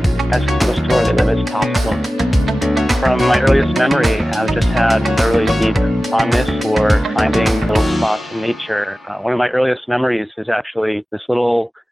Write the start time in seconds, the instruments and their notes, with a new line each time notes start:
Already playing: string machine D#3 F#3 C#4 F4, fm electric piano F#3 D#4 F4 C#5
0.04 slap bass A#1, kick, closed hi-hat, tambourine
0.19 clean electric guitar C#4, closed hi-hat
0.32 slap bass C#2, muted clean electric guitar stroke, closed hi-hat, tambourine
0.48 horn section A#3 F#4 C#5, clean electric guitar C#4, closed hi-hat
0.61 fm electric piano F#3 D#4 F4 C#5, kick, snare, clap, closed hi-hat, tambourine
0.76 slap bass D#2, closed hi-hat
0.90 slap bass G#1, horn section A#3 F#4 C#5, clean electric guitar A#3, open hi-hat, tambourine
1.05 slap bass A#1, closed hi-hat
1.18 slap bass B1, string machine A3 B3 D4, fm electric piano B3 D4 A4 C#5, clean electric guitar B3, kick, closed hi-hat, tambourine
1.47 muted clean electric guitar stroke, closed hi-hat, tambourine
1.62 slap bass B2, clean electric guitar C#4, closed hi-hat
1.75 clean electric guitar D4, kick, snare, clap, closed hi-hat, tambourine
1.91 slap bass D2
2.04 muted clean electric guitar stroke, closed hi-hat, tambourine
2.19 slap bass B1, clean electric guitar A#3, closed hi-hat
2.33 slap bass C#2, kick, closed hi-hat, tambourine
2.48 clean electric guitar A3, closed hi-hat
2.61 slap bass D2, fm electric piano B3 D4 A4 C#5, muted clean electric guitar stroke, closed hi-hat
2.77 horn section A3 F#4 C#5, clean electric guitar A3, closed hi-hat
2.90 clean electric guitar B3, kick, snare, clap, closed hi-hat, tambourine
3.05 slap bass B1, muted clean electric guitar stroke, closed hi-hat
3.19 slap bass B1, horn section A3 F#4 C#5, open hi-hat, tambourine
3.34 slap bass C#2, clean electric guitar C#4, closed hi-hat
3.47 slap bass D#2, string machine D#3 F#3 C#4 F4, fm electric piano F#3 D#4 F4 C#5, kick, closed hi-hat
3.63 muted clean electric guitar stroke
3.76 clean electric guitar D#4, closed hi-hat, tambourine
3.91 slap bass D#3, clean electric guitar C#4, closed hi-hat
4.04 clean electric guitar D#4, kick, snare, clap, closed hi-hat, tambourine
4.20 slap bass D#2, muted clean electric guitar stroke
4.33 closed hi-hat, tambourine
4.48 slap bass G#1, clean electric guitar D#4, closed hi-hat
4.62 slap bass A#1, kick, closed hi-hat, tambourine
4.77 clean electric guitar C#4, closed hi-hat
4.90 slap bass C#2, muted clean electric guitar stroke, closed hi-hat, tambourine
5.05 horn section A#3 F#4 C#5, clean electric guitar C#4, closed hi-hat
5.18 kick, snare, clap, closed hi-hat, tambourine
5.34 slap bass D#2, closed hi-hat
5.47 slap bass G#1, horn section A#3 F#4 C#5, clean electric guitar A#3, open hi-hat, tambourine
5.62 slap bass A#1, closed hi-hat
5.75 slap bass B1, string machine A3 B3 D4, fm electric piano B3 D4 A4 C#5, clean electric guitar B3, kick, closed hi-hat
6.04 muted clean electric guitar stroke, closed hi-hat, tambourine
6.19 slap bass B2, clean electric guitar C#4, closed hi-hat
6.33 clean electric guitar D4, kick, snare, clap, closed hi-hat, tambourine
6.48 slap bass D2, closed hi-hat
6.61 muted clean electric guitar stroke, closed hi-hat, tambourine
6.76 slap bass B1, clean electric guitar B3, closed hi-hat
6.90 slap bass C#2, kick, closed hi-hat, tambourine
7.05 clean electric guitar G#3
7.18 slap bass D2, fm electric piano B3 D4 A4 D5, muted clean electric guitar stroke, closed hi-hat
7.33 slap bass B1, clean electric guitar A3, horn section A3 F#4 C#5, closed hi-hat
7.46 clean electric guitar B3, kick, snare, clap, closed hi-hat, tambourine
7.62 slap bass A1, muted clean electric guitar stroke
7.75 slap bass D#2, string machine D#3 C#4 F4 F#4, fm electric piano F#3 D#4 F4 C#5, horn section A#3 F#4 C#5, clean electric guitar D#4, kick, crash, tambourine